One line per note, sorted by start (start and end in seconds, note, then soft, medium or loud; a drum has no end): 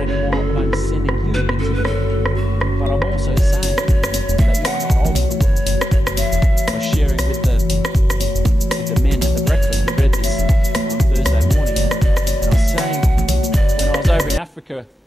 0.00 3.35 F#1 medium
0.00 3.33 D3 medium
0.00 3.33 A3 medium
0.00 3.33 F#4 medium
0.07 0.15 A4 medium
0.07 0.30 C#5 loud
0.07 shaker medium
0.22 shaker soft
0.32 0.40 C#4 loud
0.32 0.44 G#4 medium
0.32 cross-stick medium
0.32 shaker soft
0.44 1.04 A4 medium
0.44 shaker soft
0.57 0.72 E4 loud
0.57 shaker medium
0.73 cross-stick medium
0.73 shaker soft
0.83 0.97 F#4 medium
0.83 shaker soft
0.99 shaker soft
1.08 1.16 A4 medium
1.08 cross-stick medium
1.08 shaker medium
1.24 shaker soft
1.34 1.48 F#4 medium
1.34 1.40 B4 loud
1.49 cross-stick medium
1.49 shaker soft
1.59 1.67 C#4 medium
1.59 1.76 A4 medium
1.59 shaker medium
1.74 1.87 B4 medium
1.74 shaker soft
1.85 2.37 A4 loud
1.85 1.99 C#5 medium
1.85 cross-stick medium
1.85 shaker soft
2.00 shaker soft
2.10 2.18 A4 medium
2.10 shaker medium
2.25 cross-stick medium
2.25 shaker soft
2.35 2.50 F#4 medium
2.35 3.12 F#4 medium
2.35 shaker soft
2.51 shaker soft
2.61 2.69 C#4 medium
2.61 cross-stick medium
2.61 shaker medium
2.77 shaker soft
2.86 3.01 C#5 loud
2.86 shaker soft
3.02 cross-stick medium
3.02 shaker soft
3.12 3.20 A4 medium
3.12 shaker medium
3.27 3.37 A4 medium
3.27 shaker soft
3.37 3.55 F#1 loud
3.37 11.47 E3 medium
3.37 14.38 A3 medium
3.37 3.51 F#4 loud
3.37 11.47 F#4 medium
3.37 3.85 C#5 medium
3.37 kick loud
3.37 shaker medium
3.53 shaker medium
3.63 3.72 F#1 loud
3.63 3.77 C#5 medium
3.63 open hi-hat medium
3.63 shaker medium
3.78 cross-stick medium
3.78 shaker medium
3.88 4.20 F#1 medium
3.88 4.02 F#4 loud
3.88 4.40 C#5 medium
3.88 kick loud
3.88 shaker medium
4.04 cross-stick loud
4.04 shaker medium
4.13 4.27 C#5 loud
4.13 open hi-hat medium
4.13 shaker medium
4.29 4.35 E1 medium
4.29 shaker medium
4.38 4.53 B4 medium
4.38 4.66 E5 loud
4.38 kick loud
4.38 high conga loud
4.38 low conga loud
4.38 shaker medium
4.55 shaker medium
4.64 4.79 C#5 medium
4.64 5.15 F#5 loud
4.64 cross-stick loud
4.64 open hi-hat medium
4.64 shaker medium
4.80 shaker medium
4.90 5.07 B1 loud
4.90 5.04 F#4 loud
4.90 kick loud
4.90 shaker medium
5.05 high conga medium
5.05 low conga loud
5.05 shaker medium
5.15 5.25 B1 medium
5.15 5.29 C#5 loud
5.15 open hi-hat medium
5.15 low conga loud
5.15 shaker medium
5.31 high conga medium
5.31 shaker medium
5.41 5.58 F#1 loud
5.41 5.55 B4 loud
5.41 5.88 C#5 loud
5.41 kick loud
5.41 shaker medium
5.56 shaker medium
5.66 5.76 F#1 medium
5.66 5.80 C#5 medium
5.66 open hi-hat medium
5.66 shaker medium
5.81 cross-stick loud
5.81 shaker medium
5.91 6.23 F#1 medium
5.91 6.06 F#4 loud
5.91 5.98 C#5 loud
5.91 kick loud
5.91 shaker medium
6.07 cross-stick loud
6.07 shaker loud
6.17 6.30 C#5 loud
6.17 6.89 E5 loud
6.17 open hi-hat medium
6.17 shaker medium
6.32 6.38 E1 medium
6.32 shaker medium
6.42 6.56 B4 loud
6.42 kick loud
6.42 shaker medium
6.58 shaker loud
6.68 6.82 C#5 medium
6.68 cross-stick loud
6.68 open hi-hat medium
6.68 high conga loud
6.68 shaker medium
6.83 shaker medium
6.93 7.11 B1 loud
6.93 7.07 F#4 loud
6.93 kick loud
6.93 low conga loud
6.93 shaker loud
7.08 high conga medium
7.08 shaker medium
7.18 7.28 B1 medium
7.18 7.32 C#5 loud
7.18 cross-stick medium
7.18 open hi-hat medium
7.18 shaker medium
7.34 shaker medium
7.44 7.62 F#1 loud
7.44 7.57 F#4 loud
7.44 kick loud
7.44 shaker loud
7.59 shaker medium
7.69 7.79 F#1 loud
7.69 7.84 C#5 medium
7.69 open hi-hat medium
7.69 shaker medium
7.85 cross-stick loud
7.85 shaker medium
7.94 8.26 F#1 medium
7.94 8.09 F#4 loud
7.94 kick loud
7.94 shaker medium
8.10 cross-stick medium
8.10 shaker loud
8.20 8.34 C#5 loud
8.20 open hi-hat medium
8.20 shaker loud
8.35 8.42 E1 medium
8.35 shaker medium
8.45 8.60 B4 medium
8.45 kick loud
8.45 high conga loud
8.45 low conga loud
8.45 shaker medium
8.61 shaker loud
8.71 8.85 C#5 medium
8.71 cross-stick medium
8.71 open hi-hat medium
8.71 shaker medium
8.87 shaker medium
8.96 9.14 B1 loud
8.96 9.11 F#4 loud
8.96 kick loud
8.96 shaker loud
9.11 high conga medium
9.11 low conga loud
9.11 shaker medium
9.21 9.31 B1 medium
9.21 9.35 C#5 loud
9.21 open hi-hat medium
9.21 low conga loud
9.21 shaker loud
9.37 high conga medium
9.37 shaker medium
9.47 9.65 F#1 loud
9.47 9.62 B4 loud
9.47 9.95 C#5 loud
9.47 kick loud
9.47 shaker loud
9.62 shaker medium
9.72 9.82 F#1 loud
9.72 9.87 C#5 medium
9.72 open hi-hat medium
9.72 shaker medium
9.88 cross-stick medium
9.88 shaker medium
9.97 10.30 F#1 loud
9.97 10.12 F#4 loud
9.97 10.03 C#5 loud
9.97 kick loud
9.97 shaker medium
10.13 cross-stick medium
10.13 shaker loud
10.23 10.37 C#5 loud
10.23 11.21 E5 loud
10.23 open hi-hat medium
10.23 shaker medium
10.38 10.45 E1 medium
10.38 shaker medium
10.49 10.63 B4 loud
10.49 kick loud
10.49 shaker medium
10.64 shaker loud
10.74 10.89 C#5 medium
10.74 cross-stick medium
10.74 open hi-hat medium
10.74 high conga loud
10.74 shaker medium
10.90 shaker medium
11.00 11.14 F#4 loud
11.00 kick loud
11.00 low conga loud
11.00 shaker loud
11.15 11.21 F#1 medium
11.15 high conga medium
11.15 shaker medium
11.25 11.42 C#2 loud
11.25 11.39 C#5 loud
11.25 cross-stick medium
11.25 open hi-hat medium
11.25 shaker medium
11.40 11.47 F#2 medium
11.40 shaker medium
11.51 11.68 F#1 loud
11.51 14.38 D3 medium
11.51 11.64 F#4 loud
11.51 14.38 F#4 medium
11.51 11.98 D5 medium
11.51 kick loud
11.51 shaker medium
11.66 shaker medium
11.76 11.86 F#1 loud
11.76 11.90 C#5 medium
11.76 open hi-hat medium
11.76 shaker medium
11.91 cross-stick medium
11.91 shaker medium
12.01 12.33 F#1 medium
12.01 12.16 F#4 loud
12.01 12.53 D5 medium
12.01 kick loud
12.01 shaker medium
12.17 cross-stick medium
12.17 shaker medium
12.27 12.40 C#5 loud
12.27 open hi-hat medium
12.27 shaker medium
12.42 12.49 E1 medium
12.42 shaker medium
12.51 12.67 B4 medium
12.51 12.80 E5 loud
12.51 kick loud
12.51 high conga loud
12.51 low conga loud
12.51 shaker medium
12.68 shaker medium
12.77 12.92 C#5 medium
12.77 13.29 F#5 loud
12.77 cross-stick medium
12.77 open hi-hat medium
12.77 shaker medium
12.93 shaker medium
13.03 13.21 B1 loud
13.03 13.17 F#4 loud
13.03 kick loud
13.03 shaker loud
13.17 high conga medium
13.17 low conga loud
13.17 shaker medium
13.28 13.38 B1 medium
13.28 13.42 C#5 loud
13.28 open hi-hat medium
13.28 low conga loud
13.28 shaker medium
13.43 high conga medium
13.43 shaker medium
13.54 13.72 F#1 loud
13.54 13.68 B4 loud
13.54 14.01 D5 loud
13.54 kick loud
13.54 shaker medium
13.69 shaker soft
13.79 13.89 F#1 loud
13.79 13.94 C#5 medium
13.79 open hi-hat medium
13.79 shaker medium
13.94 cross-stick medium
13.94 shaker medium
14.05 14.36 F#1 medium
14.05 14.19 F#4 loud
14.05 14.28 D5 loud
14.05 kick loud
14.05 shaker medium
14.20 cross-stick medium
14.20 shaker medium
14.30 14.38 C#5 loud
14.30 14.38 D5 loud
14.30 open hi-hat medium
14.30 shaker medium